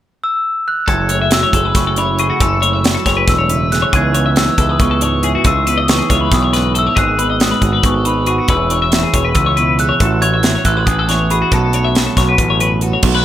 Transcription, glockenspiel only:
0.24 0.68 E6 medium
0.68 0.87 F#6 medium
0.89 1.33 G#6 medium
1.33 1.73 E6 loud
1.76 1.96 C#6 medium
1.98 2.20 B5 medium
2.20 2.40 C#6 medium
2.41 3.02 E6 medium
3.29 3.73 E6 medium
3.72 3.92 F#6 medium
3.96 4.39 G#6 medium
4.37 4.70 E6 medium
4.71 4.80 D#6 medium
4.82 5.48 C#6 medium
5.47 5.79 E6 medium
5.80 5.90 D#6 medium
5.91 6.34 C#6 medium
6.34 6.78 D#6 medium
6.79 6.99 E6 medium
6.98 7.42 F#6 medium
7.41 7.81 D#6 medium
7.86 8.05 C#6 medium
8.06 8.26 B5 medium
8.28 8.48 C#6 medium
8.50 9.11 E6 medium
9.35 9.80 E6 medium
9.80 10.20 F#6 medium
10.22 10.62 G#6 loud
10.66 10.88 F#6 medium
10.86 11.09 D#6 medium
11.10 11.30 C#6 medium
11.31 11.51 B5 medium
11.54 12.79 A5 medium

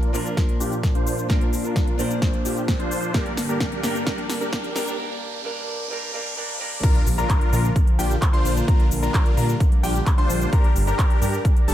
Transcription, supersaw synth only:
0.00 0.11 D4 medium
0.00 0.11 F4 medium
0.00 0.11 A#4 medium
0.14 0.30 D4 medium
0.14 0.30 F4 medium
0.14 0.30 A#4 medium
0.60 0.76 D4 medium
0.60 0.76 F4 medium
0.60 0.76 G4 medium
0.95 1.27 D4 medium
0.95 1.27 F4 medium
0.95 1.27 C5 loud
1.30 1.46 D4 medium
1.30 1.46 F4 medium
1.30 1.46 A#4 medium
1.64 1.96 D4 medium
1.64 1.96 F4 medium
1.64 1.96 A#4 medium
1.99 2.15 D4 medium
1.99 2.15 F4 medium
1.99 2.15 A#4 medium
2.45 2.61 D4 medium
2.45 2.61 F4 medium
2.45 2.61 G4 medium
2.80 3.11 D4 loud
2.80 3.11 F4 medium
2.80 3.11 C5 loud
3.14 3.30 D4 medium
3.14 3.30 G4 medium
3.14 3.30 A#4 medium
3.49 3.81 D4 medium
3.49 3.81 G4 medium
3.49 3.81 A#4 medium
3.83 4.00 D4 medium
3.83 4.00 G4 medium
3.83 4.00 A#4 medium
4.07 4.23 D4 medium
4.07 4.23 G4 medium
4.07 4.23 A#4 medium
4.41 4.73 D4 medium
4.41 4.73 G4 medium
4.41 4.73 A#4 medium
4.76 4.92 D4 medium
4.76 4.92 G4 medium
4.76 4.92 A#4 medium
6.83 7.00 D4 medium
6.83 7.00 F4 medium
6.83 7.00 A#4 medium
7.18 7.50 D4 medium
7.18 7.50 F4 medium
7.18 7.50 A#4 medium
7.53 7.69 D4 medium
7.53 7.69 F4 medium
7.53 7.69 A#4 medium
7.99 8.15 D4 medium
7.99 8.15 F4 medium
7.99 8.15 G4 medium
8.33 8.65 D4 medium
8.33 8.65 F4 medium
8.33 8.65 C5 loud
8.68 8.84 D4 medium
8.68 8.84 F4 medium
8.68 8.84 A#4 medium
9.03 9.35 D4 medium
9.03 9.35 F4 medium
9.03 9.35 A#4 medium
9.37 9.53 D4 medium
9.37 9.53 F4 medium
9.37 9.53 A#4 medium
9.83 10.00 D4 medium
9.83 10.00 F4 medium
9.83 9.99 G4 medium
10.18 10.50 D4 loud
10.18 10.50 F4 medium
10.18 10.50 C5 loud
10.52 10.69 D4 medium
10.52 10.69 G4 medium
10.52 10.69 A#4 loud
10.87 11.19 D4 medium
10.87 11.19 G4 medium
10.87 11.19 A#4 medium
11.22 11.38 D4 medium
11.22 11.38 G4 medium
11.22 11.38 A#4 medium
11.68 11.73 D4 medium
11.68 11.73 G4 medium
11.68 11.73 A4 medium

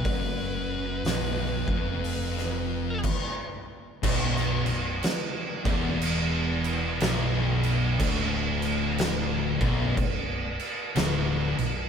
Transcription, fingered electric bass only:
0.05 1.01 F#1 medium
1.04 1.63 B0 medium
1.67 3.00 F1 medium
4.04 4.62 B0 loud
4.65 4.99 B0 medium
5.66 6.97 E1 loud
7.01 7.96 B0 medium
8.00 9.57 D1 loud
9.61 9.95 B0 loud
9.97 10.55 B0 medium
10.95 11.54 D1 loud
11.58 11.89 B0 medium

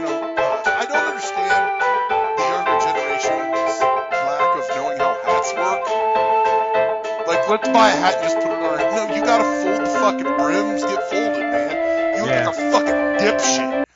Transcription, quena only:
0.00 0.38 E5 medium
0.94 1.00 A5 medium
0.99 1.21 G5 medium
1.24 1.83 G5 loud
1.82 2.10 B5 loud
2.11 2.37 A5 medium
2.40 2.67 G5 medium
2.40 2.45 A5 medium
2.68 2.99 A5 medium
2.98 3.28 G5 medium
3.27 3.92 E5 medium
5.30 5.42 A5 medium
5.42 5.57 G5 medium
5.59 5.79 G5 loud
5.81 5.89 C6 medium
5.87 7.33 A5 loud
7.62 7.89 C5 medium
7.91 7.98 D5 medium
8.21 8.75 E5 medium
8.78 8.83 F5 medium
8.82 9.02 E5 medium
9.02 9.07 E5 medium
9.07 9.96 D5 medium
9.07 9.12 E5 medium
9.96 10.23 C5 medium
9.96 10.00 D5 medium
10.24 10.85 D5 medium
11.13 11.66 D5 medium
11.70 12.24 E5 loud
12.28 12.49 E5 medium
12.49 12.55 E5 medium
12.55 12.60 E5 medium
12.59 13.43 D5 medium
13.42 13.70 C5 medium
13.71 13.84 D5 medium

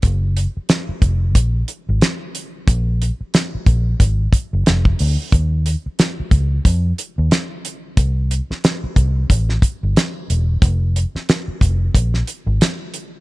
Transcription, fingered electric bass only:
0.04 0.45 F#1 medium
0.57 muted fingered electric bass stroke soft
0.89 muted fingered electric bass stroke soft
1.02 1.36 F1 medium
1.36 1.62 A#1 medium
1.89 1.99 G#1 medium
2.68 3.10 A#1 loud
3.21 muted fingered electric bass stroke soft
3.55 muted fingered electric bass stroke soft
3.67 3.93 A#1 medium
4.00 4.26 G#1 medium
4.53 4.64 F#1 medium
4.67 4.93 F1 medium
5.01 5.15 D2 medium
5.33 5.74 D#2 medium
5.86 muted fingered electric bass stroke soft
6.20 muted fingered electric bass stroke soft
6.32 6.58 C#2 medium
6.66 6.92 F2 medium
7.18 7.29 D#2 medium
7.98 8.39 C2 medium
8.51 muted fingered electric bass stroke soft
8.84 muted fingered electric bass stroke soft
8.97 9.23 C2 medium
9.30 9.56 A1 medium
9.83 9.94 G1 medium
10.30 10.56 E1 medium
10.62 11.04 F1 loud
11.15 muted fingered electric bass stroke soft
11.48 muted fingered electric bass stroke soft
11.62 11.88 F1 medium
11.95 12.21 A#1 medium
12.47 12.58 G#1 medium

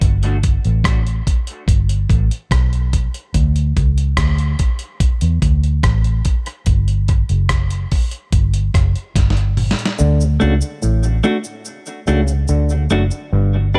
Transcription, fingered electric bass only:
0.02 0.58 G1 loud
0.65 1.21 A1 medium
1.68 2.05 G1 medium
2.10 2.28 A1 medium
2.51 3.07 B1 medium
3.35 3.72 D2 loud
3.77 4.14 C#2 medium
4.17 4.55 D2 medium
5.22 5.40 E2 medium
5.42 5.80 D2 medium
5.84 6.21 A1 medium
6.67 7.23 G1 medium
7.30 7.85 F#1 medium
8.33 8.70 G1 medium
8.75 8.94 F#1 medium
9.16 9.72 G1 medium
10.00 10.37 D2 loud
10.42 10.60 C#2 medium
10.83 11.20 A1 medium
12.08 12.45 C#2 medium
12.49 12.86 D2 medium
12.91 13.09 F#1 medium
13.33 13.78 G1 loud

